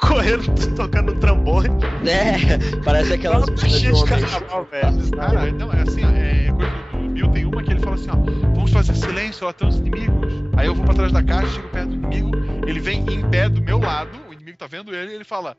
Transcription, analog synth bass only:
\new Staff \with { instrumentName = "Analog synth bass" } { \clef bass \time 4/4 \key f \mixolydian \tempo 4 = 100 f,,8. g,,8. f,,8 c,8. c,16 r8 f,,8 | g,,8. f,,8. g,,8 a,,8. a,,16 r4 | f,,8. g,,8. f,,8 c,8. c,16 r8 f,,8 | g,,8. f,,8. g,,8 a,,8. a,,16 r4 |
f,,8. g,,8. f,,8 c,8. c,16 r8 f,,8 | g,,8. f,,8. g,,8 a,,8. a,,16 r4 | }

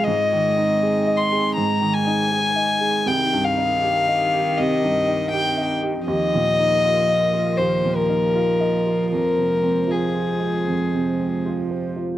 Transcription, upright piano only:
\new Staff \with { instrumentName = "Upright piano" } { \time 4/4 \key ees \major \tempo 4 = 80 \tuplet 3/2 { aes,8 ees8 ees'8 aes'8 ees''8 aes'8 aes,8 ees8 ees'8 aes'8 ees''8 aes'8 } | \tuplet 3/2 { c,8 g,8 ees'8 g'8 ees''8 g'8 c,8 g,8 ees'8 g'8 ees''8 g'8 } | \tuplet 3/2 { ees,8 bes,8 ees'8 f'8 ees''8 f'8 ees,8 bes,8 ees'8 f'8 ees''8 f'8 } | \tuplet 3/2 { f,8 c8 c'8 f'8 c''8 f'8 f,8 c8 c'8 f'8 c''8 f'8 } | }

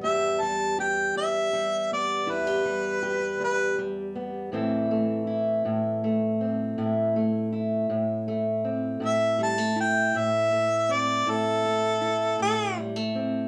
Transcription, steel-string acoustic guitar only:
\new Staff \with { instrumentName = "Steel-string acoustic guitar" } { \time 12/8 \key a \dorian \tempo 4. = 53 << { <g b g'>8 g8 g'4 g8 b8 e'16 g'16 g8 g'4 g8 b8 | <e a c' e'>8 a8 e'4 a8 c'8 e'8 a8 e'4 a8 c'8 | e'8 g16 a16 e'4 a8 c'8 e'8 a8 e'4 g16 a16 c'8 | } \\ { e,4. e,4. e,4. e,4. | a,4. a,4. a,4. a,4. | a,4. a,4. a,4. a,4. | } >> }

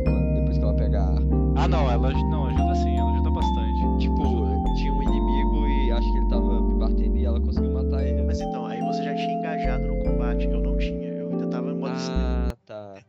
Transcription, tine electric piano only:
\new Staff \with { instrumentName = "Tine electric piano" } { \time 6/8 \key d \phrygian \tempo 4. = 48 << { r2 g''8 bes''8 | r2. | r2. | r2. |
r2. | } \\ { <d ees bes c' bes'>4 r8 <ees bes c' d' g'>4 r8 | <f a c' d' e' f'>4 r8 <f a c' d' g'>4 r8 | <g a bes d' f'>4 r8 <g a bes d' g'>4 r8 | <f a c' d' a'>4 r8 <f a c' d' aes' a'>4 r8 |
<f bes c' d' a'>4 r8 <f bes c' d' g'>4 r8 | } >> }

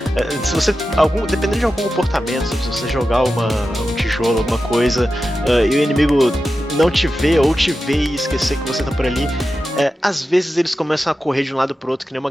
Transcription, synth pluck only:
\new Staff \with { instrumentName = "Synth pluck" } { \time 4/4 \key c \phrygian \tempo 4 = 122 g'16 c'16 c'16 f'16 c'16 c'16 g'16 c'16 c'16 bes'16 c'16 c'16 aes'16 c'16 r16 c'16 | bes'16 bes16 bes16 aes'16 bes16 bes16 bes'16 bes16 bes16 des''16 bes16 bes16 c''16 bes16 r16 bes16 | f'16 aes16 aes16 ees'16 aes16 aes16 f'16 aes16 aes16 aes'16 aes16 aes16 g'16 aes16 r16 aes16 | aes'16 des'16 des'16 aes'16 des'16 des'16 aes'16 des'16 des'16 c''16 des'16 des'16 bes'16 des'16 r16 des'16 |
g'16 c'16 c'16 f'16 c'16 c'16 g'16 c'16 c'16 bes'16 c'16 c'16 aes'16 c'16 r16 c'16 | }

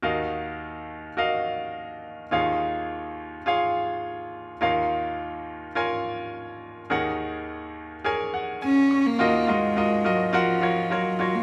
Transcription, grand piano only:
<<
  \new Staff \with { instrumentName = "Grand piano" } { \time 4/4 \key ees \minor \tempo 4 = 105 << { r1 | r1 | r1 | r2 r8 ges''8 aes''8 des'''8 |
r1 | } \\ { <ges' bes' ees'' f''>2 <ges' bes' ees'' f''>2 | <f' aes' des'' f''>2 <f' aes' des'' f''>2 | <f' bes' des'' f''>2 <f' bes' des'' aes''>2 | <aes' bes' des'' ges''>2 <aes' bes' des'' aes''>2 |
<f' ges' bes' ees''>8 <f' ges' bes' ees''>8 <f' ges' bes' ees''>8 <f' ges' bes' ees''>8 <f' ges' bes' ges''>8 <f' ges' bes' des''>8 <f' ges' bes' des''>8 <f' ges' bes' des''>8 | } >> }
  \new Staff \with { instrumentName = "Grand piano" } { \clef bass \time 4/4 \key ees \minor <ees, ees>1 | <ees, ees>1 | <ees, ees>1 | <ees, ees>1 |
<ees, ees>1 | }
>>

